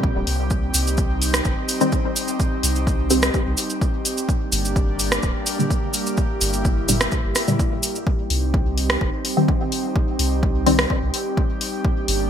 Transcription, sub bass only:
0.03 0.13 A#1 medium
0.16 0.25 D1 loud
0.27 0.70 C2 medium
0.74 1.41 C2 loud
1.45 1.55 G1 medium
2.63 3.30 C2 loud
3.46 3.55 C2 medium
4.52 5.19 G1 loud
5.23 5.33 D1 medium
6.41 7.08 G1 loud
7.24 7.33 G1 medium
8.30 8.97 C2 loud
9.01 9.11 G1 medium
10.19 10.86 C2 loud
11.02 11.11 C2 medium
12.08 12.29 G1 loud

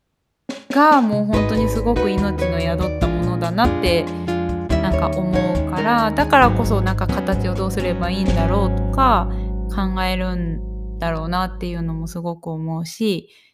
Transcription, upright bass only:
1.34 1.53 G#1 medium
1.54 1.93 G#1 medium
1.97 2.06 D#2 medium
2.18 2.98 D#2 medium
3.02 3.21 A#1 medium
3.23 3.62 A#1 medium
3.65 3.75 F2 medium
3.86 4.66 F2 medium
4.70 4.90 D#2 medium
4.91 5.30 D#2 medium
5.33 5.43 A#1 medium
5.55 6.38 D#2 medium
6.42 6.62 G#1 loud
6.64 7.06 G#1 medium
7.09 7.20 D#2 medium
7.33 8.24 G#1 medium
8.28 12.07 G#1 medium

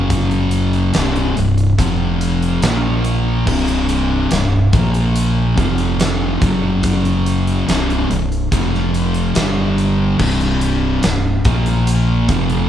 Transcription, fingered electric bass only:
0.00 0.91 F#1 loud
0.95 1.34 C1 medium
1.37 1.76 C1 medium
1.79 2.59 F1 medium
2.62 3.43 A#1 loud
3.47 4.27 C1 loud
4.31 4.70 C1 medium
4.73 5.54 A#1 loud
5.58 6.38 F1 loud
6.42 7.64 F#1 loud
7.68 8.07 C1 medium
8.10 8.49 C1 medium
8.52 9.32 F1 medium
9.36 10.16 G1 loud
10.19 10.99 C1 loud
11.04 11.43 C1 medium
11.45 12.25 A#1 medium
12.30 12.69 F1 medium

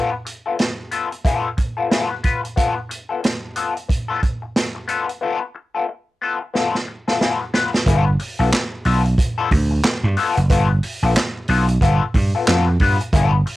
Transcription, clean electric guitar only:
0.00 0.13 B3 medium
0.00 0.12 F4 medium
0.00 0.11 A4 loud
0.13 muted clean electric guitar stroke soft
0.25 muted clean electric guitar stroke soft
0.46 0.57 B3 medium
0.46 0.57 F4 medium
0.46 0.57 A4 medium
0.59 muted clean electric guitar stroke soft
0.91 1.08 B3 medium
0.91 1.09 F4 medium
0.91 1.09 A4 medium
1.11 muted clean electric guitar stroke soft
1.25 1.47 B3 medium
1.25 1.48 F4 medium
1.25 1.48 A4 medium
1.57 muted clean electric guitar stroke soft
1.77 1.89 B3 soft
1.77 1.89 F4 medium
1.77 1.88 A4 medium
1.90 2.13 B3 medium
1.90 2.11 F4 medium
1.90 2.09 A4 medium
2.11 muted clean electric guitar stroke soft
2.23 2.40 B3 medium
2.23 2.41 F4 medium
2.23 2.41 B4 medium
2.44 muted clean electric guitar stroke soft
2.56 2.77 B3 medium
2.56 2.76 F4 medium
2.56 2.75 A4 medium
2.76 muted clean electric guitar stroke soft
2.89 muted clean electric guitar stroke soft
3.09 3.21 B3 soft
3.09 3.21 F4 soft
3.09 3.21 A4 medium
3.23 muted clean electric guitar stroke soft
3.56 3.73 B3 medium
3.56 3.73 F4 medium
3.56 3.74 A4 medium
3.76 muted clean electric guitar stroke soft
3.88 muted clean electric guitar stroke soft
4.08 4.21 B3 medium
4.08 4.22 F4 medium
4.08 4.23 A4 medium
4.22 muted clean electric guitar stroke soft
4.42 muted clean electric guitar stroke soft
4.75 muted clean electric guitar stroke soft
4.88 5.09 B3 medium
4.88 5.08 F4 medium
4.88 5.07 A4 medium
5.08 muted clean electric guitar stroke soft
5.21 5.42 B3 medium
5.21 5.42 F4 medium
5.21 5.40 A4 medium
5.42 muted clean electric guitar stroke soft
5.55 muted clean electric guitar stroke soft
5.75 5.87 B3 soft
5.75 5.86 F4 soft
5.75 5.86 A4 medium
5.88 muted clean electric guitar stroke soft
6.22 6.38 B3 medium
6.22 6.38 F4 medium
6.22 6.39 A4 medium
6.41 muted clean electric guitar stroke soft
6.54 6.75 B3 medium
6.54 6.75 F4 medium
6.54 6.75 A4 medium
6.87 muted clean electric guitar stroke soft
7.08 7.19 B3 soft
7.08 7.19 F4 medium
7.08 7.18 A4 medium
7.20 7.43 B3 medium
7.20 7.41 F4 medium
7.20 7.40 A4 medium
7.41 muted clean electric guitar stroke soft
7.54 7.70 B3 medium
7.54 7.70 F4 medium
7.54 7.71 B4 medium
7.86 8.09 B3 medium
7.86 8.06 F4 loud
7.86 8.05 A4 loud
8.06 muted clean electric guitar stroke soft
8.20 muted clean electric guitar stroke soft
8.39 8.51 B3 medium
8.39 8.50 F4 medium
8.39 8.50 A4 medium
8.52 muted clean electric guitar stroke soft
8.85 9.01 B3 medium
8.85 9.02 F4 medium
8.85 9.02 A4 medium
9.05 muted clean electric guitar stroke soft
9.18 muted clean electric guitar stroke soft
9.38 9.50 B3 medium
9.38 9.51 F4 medium
9.38 9.51 A4 loud
9.52 muted clean electric guitar stroke medium
9.71 muted clean electric guitar stroke soft
10.04 muted clean electric guitar stroke medium
10.17 10.37 B3 medium
10.17 10.38 F4 medium
10.17 10.37 A4 medium
10.38 muted clean electric guitar stroke soft
10.50 10.70 B3 loud
10.50 10.70 F4 loud
10.50 10.69 A4 loud
10.70 muted clean electric guitar stroke soft
10.83 muted clean electric guitar stroke soft
11.03 11.14 B3 medium
11.03 11.14 F4 medium
11.03 11.14 A4 medium
11.16 muted clean electric guitar stroke soft
11.49 11.65 B3 medium
11.49 11.65 F4 medium
11.49 11.66 A4 medium
11.69 muted clean electric guitar stroke soft
11.82 12.02 B3 medium
11.82 12.03 F4 medium
11.82 12.03 A4 loud
12.15 muted clean electric guitar stroke soft
12.35 12.46 B3 medium
12.35 12.46 F4 medium
12.35 12.45 A4 medium
12.48 12.68 B3 medium
12.48 12.68 F4 medium
12.48 12.67 A4 medium
12.68 muted clean electric guitar stroke medium
12.81 12.97 B3 medium
12.81 12.97 F4 medium
12.81 12.98 B4 medium
13.01 muted clean electric guitar stroke soft
13.13 13.36 B3 loud
13.13 13.34 F4 medium
13.13 13.32 A4 loud
13.34 muted clean electric guitar stroke soft
13.46 muted clean electric guitar stroke soft

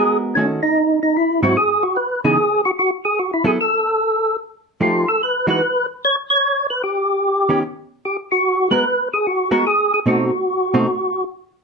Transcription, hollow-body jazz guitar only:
0.00 0.35 G#3 soft
0.00 0.35 B3 soft
0.00 0.35 F#4 soft
0.00 0.36 A#4 medium
0.37 0.59 D#3 medium
0.37 0.60 A3 soft
0.37 0.60 C#4 medium
0.37 0.60 F#4 medium
1.43 1.55 G#2 medium
1.43 1.55 F#3 medium
1.43 1.55 C4 medium
1.43 1.56 E4 medium
2.24 2.36 C#3 medium
2.24 2.36 E3 medium
2.24 2.37 B3 medium
2.24 2.37 D#4 medium
3.44 3.57 F#3 medium
3.44 3.57 B3 medium
3.44 3.57 E4 medium
3.44 3.57 A4 medium
4.81 5.04 F3 soft
4.81 5.04 A3 medium
4.81 5.04 D#4 soft
4.81 5.05 G4 medium
5.47 5.60 E3 medium
5.47 5.60 G#3 medium
5.47 5.60 D#4 medium
5.47 5.60 F#4 medium
7.49 7.62 D#3 medium
7.49 7.62 B3 medium
7.49 7.62 C#4 medium
7.49 7.62 G4 medium
8.71 8.83 G#3 medium
8.71 8.83 B3 medium
8.71 8.84 F#4 medium
8.71 8.84 A#4 medium
9.51 9.64 G#3 medium
9.51 9.64 B3 medium
9.51 9.64 F#4 medium
9.51 9.64 A#4 medium
10.06 10.29 B2 soft
10.06 10.30 A3 medium
10.06 10.30 C4 medium
10.06 10.30 D#4 medium
10.74 10.86 B2 medium
10.74 10.86 A3 medium
10.74 10.86 C4 medium
10.74 10.86 D#4 medium

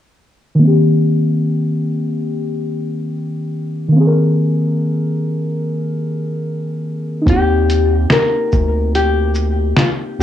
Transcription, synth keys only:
0.55 3.87 D#3 medium
0.59 3.89 A#3 medium
0.59 3.91 C4 medium
0.67 3.93 G4 medium
3.89 7.20 D#3 medium
3.89 7.22 A#3 medium
3.96 7.24 C4 medium
4.01 4.05 G#4 medium
4.07 7.30 A#4 medium
7.22 10.23 A#3 medium
7.22 10.23 D#4 medium
7.29 10.23 C4 medium
7.34 10.23 G4 medium

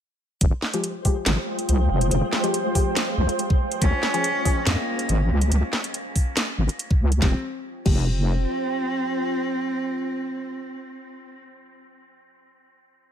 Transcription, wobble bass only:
0.41 0.51 F1 loud
1.26 1.37 G#1 medium
1.69 1.88 C2 loud
1.90 2.10 F1 medium
2.11 2.22 F1 loud
3.18 3.28 C2 loud
3.82 3.92 C#2 loud
4.66 4.77 F2 medium
5.09 5.29 G#1 loud
5.31 5.50 C#2 medium
5.52 5.62 C#2 loud
6.58 6.68 G#1 loud
7.01 7.20 C#2 medium
7.22 7.34 F1 loud
7.86 8.46 F1 loud

